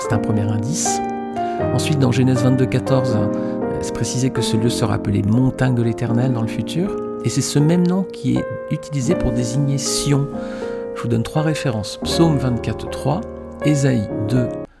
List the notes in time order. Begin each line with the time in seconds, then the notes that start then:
Already playing: F3 C4 G4 A4 C5 D5 C6 C#6 D6
0.04 A4
0.10 A#2 G#3 A#3 C4 D4 A#4
0.85 G4 G5
1.36 F4 F5
1.59 G2 D#3 F3 G3 D#4 D#5
2.36 D4 D5
2.86 C4 C5
3.08 A#2 C3 G3
3.13 D#4
3.62 A#3 A#4
4.36 A3 A4
4.54 F2 F3
4.62 A3 D#4
5.34 C5
5.58 A4
5.83 F4
6.07 A#2 G#3 C4 D4
6.86 G#4
7.60 A#4
8.36 C5
9.02 A#2 G#3
9.09 C4 D4 D5
9.85 G#4
10.32 G#3 A#3 C4
10.62 A#4
11.36 C5
12.02 D#2 C#3
12.09 G3 F4 C#5
12.87 C5
13.62 C#5
14.08 C#3 F3 D#4
14.37 D#5